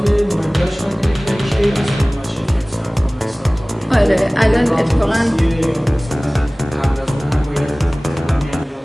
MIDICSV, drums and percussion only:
0, 0, Header, 1, 2, 480
1, 0, Start_track
1, 0, Tempo, 483871
1, 63, Time_signature, 4, 2, 24, 8
1, 8565, End_track
2, 0, Start_track
2, 0, Title_t, "Drums"
2, 63, Note_on_c, 9, 36, 115
2, 64, Note_on_c, 9, 42, 97
2, 64, Note_on_c, 9, 69, 39
2, 162, Note_off_c, 9, 36, 0
2, 163, Note_off_c, 9, 42, 0
2, 163, Note_off_c, 9, 69, 0
2, 184, Note_on_c, 9, 42, 40
2, 184, Note_on_c, 9, 69, 28
2, 283, Note_off_c, 9, 42, 0
2, 283, Note_off_c, 9, 69, 0
2, 303, Note_on_c, 9, 42, 70
2, 303, Note_on_c, 9, 69, 73
2, 403, Note_off_c, 9, 42, 0
2, 403, Note_off_c, 9, 69, 0
2, 423, Note_on_c, 9, 42, 40
2, 423, Note_on_c, 9, 69, 29
2, 522, Note_off_c, 9, 42, 0
2, 522, Note_off_c, 9, 69, 0
2, 544, Note_on_c, 9, 36, 106
2, 544, Note_on_c, 9, 38, 112
2, 544, Note_on_c, 9, 42, 94
2, 544, Note_on_c, 9, 69, 38
2, 643, Note_off_c, 9, 36, 0
2, 643, Note_off_c, 9, 38, 0
2, 643, Note_off_c, 9, 42, 0
2, 643, Note_off_c, 9, 69, 0
2, 664, Note_on_c, 9, 42, 39
2, 664, Note_on_c, 9, 69, 28
2, 763, Note_off_c, 9, 42, 0
2, 763, Note_off_c, 9, 69, 0
2, 784, Note_on_c, 9, 42, 39
2, 784, Note_on_c, 9, 69, 74
2, 883, Note_off_c, 9, 42, 0
2, 883, Note_off_c, 9, 69, 0
2, 904, Note_on_c, 9, 42, 39
2, 904, Note_on_c, 9, 69, 29
2, 1003, Note_off_c, 9, 42, 0
2, 1003, Note_off_c, 9, 69, 0
2, 1024, Note_on_c, 9, 36, 117
2, 1024, Note_on_c, 9, 38, 61
2, 1024, Note_on_c, 9, 42, 94
2, 1024, Note_on_c, 9, 69, 38
2, 1123, Note_off_c, 9, 36, 0
2, 1123, Note_off_c, 9, 38, 0
2, 1123, Note_off_c, 9, 42, 0
2, 1123, Note_off_c, 9, 69, 0
2, 1144, Note_on_c, 9, 38, 57
2, 1144, Note_on_c, 9, 42, 40
2, 1144, Note_on_c, 9, 69, 28
2, 1243, Note_off_c, 9, 38, 0
2, 1243, Note_off_c, 9, 42, 0
2, 1243, Note_off_c, 9, 69, 0
2, 1264, Note_on_c, 9, 38, 71
2, 1264, Note_on_c, 9, 42, 69
2, 1264, Note_on_c, 9, 69, 68
2, 1363, Note_off_c, 9, 38, 0
2, 1363, Note_off_c, 9, 42, 0
2, 1363, Note_off_c, 9, 69, 0
2, 1384, Note_on_c, 9, 38, 67
2, 1384, Note_on_c, 9, 42, 40
2, 1384, Note_on_c, 9, 69, 28
2, 1483, Note_off_c, 9, 38, 0
2, 1483, Note_off_c, 9, 42, 0
2, 1483, Note_off_c, 9, 69, 0
2, 1504, Note_on_c, 9, 36, 113
2, 1504, Note_on_c, 9, 38, 87
2, 1504, Note_on_c, 9, 42, 99
2, 1504, Note_on_c, 9, 69, 42
2, 1603, Note_off_c, 9, 36, 0
2, 1603, Note_off_c, 9, 38, 0
2, 1603, Note_off_c, 9, 42, 0
2, 1603, Note_off_c, 9, 69, 0
2, 1623, Note_on_c, 9, 38, 78
2, 1623, Note_on_c, 9, 42, 42
2, 1623, Note_on_c, 9, 69, 28
2, 1723, Note_off_c, 9, 38, 0
2, 1723, Note_off_c, 9, 42, 0
2, 1723, Note_off_c, 9, 69, 0
2, 1743, Note_on_c, 9, 38, 100
2, 1743, Note_on_c, 9, 42, 69
2, 1743, Note_on_c, 9, 69, 68
2, 1842, Note_off_c, 9, 38, 0
2, 1842, Note_off_c, 9, 42, 0
2, 1842, Note_off_c, 9, 69, 0
2, 1864, Note_on_c, 9, 38, 90
2, 1864, Note_on_c, 9, 42, 42
2, 1864, Note_on_c, 9, 69, 31
2, 1963, Note_off_c, 9, 38, 0
2, 1963, Note_off_c, 9, 42, 0
2, 1963, Note_off_c, 9, 69, 0
2, 1984, Note_on_c, 9, 36, 118
2, 1984, Note_on_c, 9, 42, 95
2, 1984, Note_on_c, 9, 47, 48
2, 1984, Note_on_c, 9, 69, 39
2, 2083, Note_off_c, 9, 36, 0
2, 2083, Note_off_c, 9, 42, 0
2, 2083, Note_off_c, 9, 47, 0
2, 2083, Note_off_c, 9, 69, 0
2, 2104, Note_on_c, 9, 42, 40
2, 2104, Note_on_c, 9, 69, 26
2, 2204, Note_off_c, 9, 42, 0
2, 2204, Note_off_c, 9, 69, 0
2, 2224, Note_on_c, 9, 42, 66
2, 2224, Note_on_c, 9, 69, 70
2, 2323, Note_off_c, 9, 42, 0
2, 2323, Note_off_c, 9, 69, 0
2, 2344, Note_on_c, 9, 42, 38
2, 2344, Note_on_c, 9, 69, 27
2, 2443, Note_off_c, 9, 42, 0
2, 2443, Note_off_c, 9, 69, 0
2, 2464, Note_on_c, 9, 36, 113
2, 2464, Note_on_c, 9, 42, 92
2, 2464, Note_on_c, 9, 47, 47
2, 2464, Note_on_c, 9, 69, 38
2, 2563, Note_off_c, 9, 36, 0
2, 2563, Note_off_c, 9, 42, 0
2, 2563, Note_off_c, 9, 47, 0
2, 2563, Note_off_c, 9, 69, 0
2, 2584, Note_on_c, 9, 42, 41
2, 2584, Note_on_c, 9, 69, 26
2, 2683, Note_off_c, 9, 42, 0
2, 2683, Note_off_c, 9, 69, 0
2, 2704, Note_on_c, 9, 42, 38
2, 2704, Note_on_c, 9, 69, 67
2, 2803, Note_off_c, 9, 42, 0
2, 2803, Note_off_c, 9, 69, 0
2, 2824, Note_on_c, 9, 42, 39
2, 2824, Note_on_c, 9, 69, 27
2, 2923, Note_off_c, 9, 42, 0
2, 2923, Note_off_c, 9, 69, 0
2, 2944, Note_on_c, 9, 36, 118
2, 2944, Note_on_c, 9, 42, 94
2, 2944, Note_on_c, 9, 47, 50
2, 2944, Note_on_c, 9, 69, 39
2, 3043, Note_off_c, 9, 36, 0
2, 3043, Note_off_c, 9, 42, 0
2, 3043, Note_off_c, 9, 47, 0
2, 3043, Note_off_c, 9, 69, 0
2, 3064, Note_on_c, 9, 42, 42
2, 3064, Note_on_c, 9, 69, 26
2, 3163, Note_off_c, 9, 42, 0
2, 3163, Note_off_c, 9, 69, 0
2, 3184, Note_on_c, 9, 42, 65
2, 3184, Note_on_c, 9, 69, 65
2, 3283, Note_off_c, 9, 42, 0
2, 3283, Note_off_c, 9, 69, 0
2, 3304, Note_on_c, 9, 42, 39
2, 3304, Note_on_c, 9, 69, 28
2, 3403, Note_off_c, 9, 42, 0
2, 3403, Note_off_c, 9, 69, 0
2, 3423, Note_on_c, 9, 36, 108
2, 3424, Note_on_c, 9, 42, 96
2, 3424, Note_on_c, 9, 47, 57
2, 3424, Note_on_c, 9, 69, 39
2, 3523, Note_off_c, 9, 36, 0
2, 3523, Note_off_c, 9, 42, 0
2, 3523, Note_off_c, 9, 47, 0
2, 3523, Note_off_c, 9, 69, 0
2, 3544, Note_on_c, 9, 42, 41
2, 3643, Note_off_c, 9, 42, 0
2, 3664, Note_on_c, 9, 42, 64
2, 3664, Note_on_c, 9, 69, 70
2, 3763, Note_off_c, 9, 42, 0
2, 3763, Note_off_c, 9, 69, 0
2, 3783, Note_on_c, 9, 42, 42
2, 3783, Note_on_c, 9, 69, 29
2, 3883, Note_off_c, 9, 42, 0
2, 3883, Note_off_c, 9, 69, 0
2, 3903, Note_on_c, 9, 36, 119
2, 3903, Note_on_c, 9, 42, 96
2, 3903, Note_on_c, 9, 47, 58
2, 3903, Note_on_c, 9, 69, 38
2, 4003, Note_off_c, 9, 36, 0
2, 4003, Note_off_c, 9, 42, 0
2, 4003, Note_off_c, 9, 47, 0
2, 4003, Note_off_c, 9, 69, 0
2, 4023, Note_on_c, 9, 42, 39
2, 4023, Note_on_c, 9, 69, 27
2, 4123, Note_off_c, 9, 42, 0
2, 4123, Note_off_c, 9, 69, 0
2, 4143, Note_on_c, 9, 42, 66
2, 4143, Note_on_c, 9, 69, 64
2, 4242, Note_off_c, 9, 42, 0
2, 4242, Note_off_c, 9, 69, 0
2, 4264, Note_on_c, 9, 42, 38
2, 4264, Note_on_c, 9, 69, 27
2, 4363, Note_off_c, 9, 42, 0
2, 4363, Note_off_c, 9, 69, 0
2, 4383, Note_on_c, 9, 36, 115
2, 4384, Note_on_c, 9, 42, 90
2, 4384, Note_on_c, 9, 47, 60
2, 4384, Note_on_c, 9, 69, 36
2, 4482, Note_off_c, 9, 36, 0
2, 4483, Note_off_c, 9, 42, 0
2, 4483, Note_off_c, 9, 47, 0
2, 4483, Note_off_c, 9, 69, 0
2, 4504, Note_on_c, 9, 42, 39
2, 4504, Note_on_c, 9, 69, 27
2, 4603, Note_off_c, 9, 42, 0
2, 4603, Note_off_c, 9, 69, 0
2, 4624, Note_on_c, 9, 42, 37
2, 4624, Note_on_c, 9, 69, 67
2, 4723, Note_off_c, 9, 42, 0
2, 4723, Note_off_c, 9, 69, 0
2, 4744, Note_on_c, 9, 42, 38
2, 4744, Note_on_c, 9, 69, 28
2, 4843, Note_off_c, 9, 42, 0
2, 4843, Note_off_c, 9, 69, 0
2, 4863, Note_on_c, 9, 36, 125
2, 4864, Note_on_c, 9, 42, 88
2, 4864, Note_on_c, 9, 47, 66
2, 4864, Note_on_c, 9, 69, 38
2, 4962, Note_off_c, 9, 36, 0
2, 4963, Note_off_c, 9, 42, 0
2, 4963, Note_off_c, 9, 47, 0
2, 4963, Note_off_c, 9, 69, 0
2, 4983, Note_on_c, 9, 42, 40
2, 4983, Note_on_c, 9, 69, 26
2, 5083, Note_off_c, 9, 42, 0
2, 5083, Note_off_c, 9, 69, 0
2, 5103, Note_on_c, 9, 42, 66
2, 5103, Note_on_c, 9, 69, 65
2, 5203, Note_off_c, 9, 42, 0
2, 5203, Note_off_c, 9, 69, 0
2, 5223, Note_on_c, 9, 42, 39
2, 5223, Note_on_c, 9, 69, 27
2, 5323, Note_off_c, 9, 42, 0
2, 5323, Note_off_c, 9, 69, 0
2, 5343, Note_on_c, 9, 36, 118
2, 5343, Note_on_c, 9, 42, 95
2, 5343, Note_on_c, 9, 47, 71
2, 5343, Note_on_c, 9, 69, 39
2, 5442, Note_off_c, 9, 36, 0
2, 5443, Note_off_c, 9, 42, 0
2, 5443, Note_off_c, 9, 47, 0
2, 5443, Note_off_c, 9, 69, 0
2, 5463, Note_on_c, 9, 42, 39
2, 5563, Note_off_c, 9, 42, 0
2, 5583, Note_on_c, 9, 42, 66
2, 5583, Note_on_c, 9, 69, 67
2, 5682, Note_off_c, 9, 42, 0
2, 5682, Note_off_c, 9, 69, 0
2, 5703, Note_on_c, 9, 42, 40
2, 5703, Note_on_c, 9, 69, 29
2, 5802, Note_off_c, 9, 42, 0
2, 5802, Note_off_c, 9, 69, 0
2, 5823, Note_on_c, 9, 36, 117
2, 5823, Note_on_c, 9, 42, 90
2, 5823, Note_on_c, 9, 47, 77
2, 5823, Note_on_c, 9, 69, 37
2, 5922, Note_off_c, 9, 36, 0
2, 5922, Note_off_c, 9, 42, 0
2, 5922, Note_off_c, 9, 47, 0
2, 5922, Note_off_c, 9, 69, 0
2, 5943, Note_on_c, 9, 42, 39
2, 5943, Note_on_c, 9, 69, 27
2, 6042, Note_off_c, 9, 42, 0
2, 6042, Note_off_c, 9, 69, 0
2, 6063, Note_on_c, 9, 42, 63
2, 6063, Note_on_c, 9, 47, 74
2, 6063, Note_on_c, 9, 69, 66
2, 6162, Note_off_c, 9, 42, 0
2, 6162, Note_off_c, 9, 47, 0
2, 6162, Note_off_c, 9, 69, 0
2, 6183, Note_on_c, 9, 42, 37
2, 6183, Note_on_c, 9, 69, 27
2, 6282, Note_off_c, 9, 42, 0
2, 6282, Note_off_c, 9, 69, 0
2, 6303, Note_on_c, 9, 36, 124
2, 6303, Note_on_c, 9, 42, 86
2, 6303, Note_on_c, 9, 47, 78
2, 6303, Note_on_c, 9, 69, 36
2, 6402, Note_off_c, 9, 36, 0
2, 6403, Note_off_c, 9, 42, 0
2, 6403, Note_off_c, 9, 47, 0
2, 6403, Note_off_c, 9, 69, 0
2, 6424, Note_on_c, 9, 42, 37
2, 6424, Note_on_c, 9, 69, 25
2, 6523, Note_off_c, 9, 42, 0
2, 6523, Note_off_c, 9, 69, 0
2, 6543, Note_on_c, 9, 42, 35
2, 6543, Note_on_c, 9, 47, 79
2, 6543, Note_on_c, 9, 69, 66
2, 6643, Note_off_c, 9, 42, 0
2, 6643, Note_off_c, 9, 47, 0
2, 6643, Note_off_c, 9, 69, 0
2, 6663, Note_on_c, 9, 42, 37
2, 6663, Note_on_c, 9, 69, 28
2, 6763, Note_off_c, 9, 42, 0
2, 6763, Note_off_c, 9, 69, 0
2, 6783, Note_on_c, 9, 36, 124
2, 6783, Note_on_c, 9, 42, 88
2, 6783, Note_on_c, 9, 47, 82
2, 6783, Note_on_c, 9, 69, 36
2, 6882, Note_off_c, 9, 36, 0
2, 6883, Note_off_c, 9, 42, 0
2, 6883, Note_off_c, 9, 47, 0
2, 6883, Note_off_c, 9, 69, 0
2, 6903, Note_on_c, 9, 42, 38
2, 6903, Note_on_c, 9, 69, 26
2, 7002, Note_off_c, 9, 42, 0
2, 7002, Note_off_c, 9, 69, 0
2, 7023, Note_on_c, 9, 42, 65
2, 7023, Note_on_c, 9, 47, 87
2, 7023, Note_on_c, 9, 69, 65
2, 7122, Note_off_c, 9, 42, 0
2, 7122, Note_off_c, 9, 47, 0
2, 7122, Note_off_c, 9, 69, 0
2, 7143, Note_on_c, 9, 42, 38
2, 7143, Note_on_c, 9, 69, 28
2, 7242, Note_off_c, 9, 42, 0
2, 7242, Note_off_c, 9, 69, 0
2, 7263, Note_on_c, 9, 36, 122
2, 7263, Note_on_c, 9, 42, 90
2, 7263, Note_on_c, 9, 47, 89
2, 7263, Note_on_c, 9, 69, 38
2, 7362, Note_off_c, 9, 42, 0
2, 7362, Note_off_c, 9, 47, 0
2, 7362, Note_off_c, 9, 69, 0
2, 7363, Note_off_c, 9, 36, 0
2, 7383, Note_on_c, 9, 42, 39
2, 7482, Note_off_c, 9, 42, 0
2, 7503, Note_on_c, 9, 42, 66
2, 7503, Note_on_c, 9, 47, 90
2, 7503, Note_on_c, 9, 69, 66
2, 7603, Note_off_c, 9, 42, 0
2, 7603, Note_off_c, 9, 47, 0
2, 7603, Note_off_c, 9, 69, 0
2, 7624, Note_on_c, 9, 42, 40
2, 7624, Note_on_c, 9, 69, 29
2, 7723, Note_off_c, 9, 42, 0
2, 7723, Note_off_c, 9, 69, 0
2, 7743, Note_on_c, 9, 36, 123
2, 7744, Note_on_c, 9, 42, 89
2, 7744, Note_on_c, 9, 47, 90
2, 7744, Note_on_c, 9, 69, 39
2, 7843, Note_off_c, 9, 36, 0
2, 7843, Note_off_c, 9, 42, 0
2, 7843, Note_off_c, 9, 47, 0
2, 7843, Note_off_c, 9, 69, 0
2, 7864, Note_on_c, 9, 42, 39
2, 7864, Note_on_c, 9, 47, 81
2, 7864, Note_on_c, 9, 69, 27
2, 7963, Note_off_c, 9, 42, 0
2, 7963, Note_off_c, 9, 47, 0
2, 7963, Note_off_c, 9, 69, 0
2, 7983, Note_on_c, 9, 42, 64
2, 7983, Note_on_c, 9, 47, 98
2, 7983, Note_on_c, 9, 69, 69
2, 8083, Note_off_c, 9, 42, 0
2, 8083, Note_off_c, 9, 47, 0
2, 8083, Note_off_c, 9, 69, 0
2, 8104, Note_on_c, 9, 42, 37
2, 8104, Note_on_c, 9, 47, 82
2, 8104, Note_on_c, 9, 69, 28
2, 8203, Note_off_c, 9, 42, 0
2, 8203, Note_off_c, 9, 47, 0
2, 8203, Note_off_c, 9, 69, 0
2, 8223, Note_on_c, 9, 42, 85
2, 8223, Note_on_c, 9, 47, 94
2, 8223, Note_on_c, 9, 69, 39
2, 8224, Note_on_c, 9, 36, 123
2, 8323, Note_off_c, 9, 36, 0
2, 8323, Note_off_c, 9, 42, 0
2, 8323, Note_off_c, 9, 47, 0
2, 8323, Note_off_c, 9, 69, 0
2, 8343, Note_on_c, 9, 42, 39
2, 8343, Note_on_c, 9, 47, 85
2, 8343, Note_on_c, 9, 69, 27
2, 8443, Note_off_c, 9, 42, 0
2, 8443, Note_off_c, 9, 47, 0
2, 8443, Note_off_c, 9, 69, 0
2, 8463, Note_on_c, 9, 42, 35
2, 8463, Note_on_c, 9, 47, 102
2, 8463, Note_on_c, 9, 69, 68
2, 8562, Note_off_c, 9, 42, 0
2, 8562, Note_off_c, 9, 47, 0
2, 8562, Note_off_c, 9, 69, 0
2, 8565, End_track
0, 0, End_of_file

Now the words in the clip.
مهمترش اینه که کی اصلا شرکت ثبت کنه استارتاپی آره الان اتفاقا قبل از اون هم باید اقدامی انجام